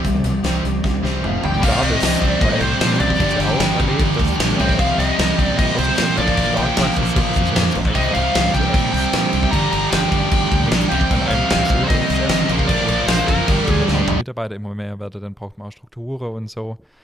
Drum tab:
CC |----------------|x-x-x-x-x-x-x-x-|x-x-x-x-x-x-x-x-|x-x-x-x-x-x-x-x-|
HH |x-x-x-x---------|----------------|----------------|----------------|
SD |----o---o-o-----|----o-------o---|--o-o-------o--o|--o-o-------o--o|
T2 |------------o---|----------------|----------------|----------------|
FT |--------------o-|----------------|----------------|----------------|
BD |o-------o-------|o-----o-o------o|o-----o-o-o----o|o-----o-o------o|

CC |x-x-x-x-x-x-x-x-|x-x-x-x-x-x-x-x-|x-x-x-x-x-x-x-x-|x-x-x-x-x-x-x-x-|
HH |----------------|----------------|----------------|----------------|
SD |----o-------o---|----o-------o---|----o-------o---|--o-o-------o---|
T2 |----------------|----------------|----------------|----------------|
FT |----------------|----------------|----------------|----------------|
BD |o-----o-o-o----o|o-----o-o------o|o-----o-o-o----o|o-----o-o------o|

CC |x-x-x-x-x-x-----|
HH |----------------|
SD |----o-------o---|
T2 |----------------|
FT |--------------o-|
BD |o-----o-o-o-----|